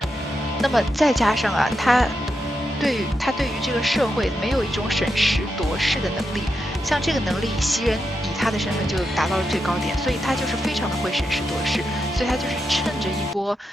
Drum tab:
CC |----------------|----------------|----------------|----------------|
HH |o---o---o---o---|o---o---o---o---|o---o---o---o---|o---o---o---o---|
SD |----o-------o---|----o-------o---|----o-------oo--|----o-------o-o-|
FT |----------------|----------------|----------------|---------------o|
BD |o-----o-o-----o-|o-----o-o-----o-|o-----o-o-----o-|o-----o-o-------|

CC |x---------------|----------------|
HH |--o-o-o-o-o-o-o-|o-o-o-o-o-o-o-o-|
SD |----o-------o---|----o-------o---|
FT |----------------|----------------|
BD |o------oo-------|o------oo-------|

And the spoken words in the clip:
那么再加上啊，她。对于他对于这个社会没有一种审时度势的能力，像这个能力，袭人以他的身份就达到了最高点，所以他就是非常的会审时度势，所以他就是趁着一波